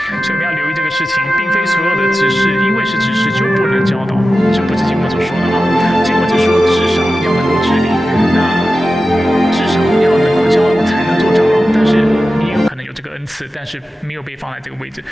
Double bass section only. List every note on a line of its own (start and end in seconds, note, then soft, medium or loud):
0.11 1.00 C2 soft
2.28 3.13 C2 soft
4.33 5.17 F1 medium
5.28 6.18 F1 medium
6.30 7.12 F1 medium
7.23 8.03 F1 medium
8.13 8.92 F1 medium
9.02 9.78 F1 medium
9.87 10.65 F1 medium
10.75 11.52 F1 medium
11.61 12.41 D2 medium
12.51 12.68 D2 medium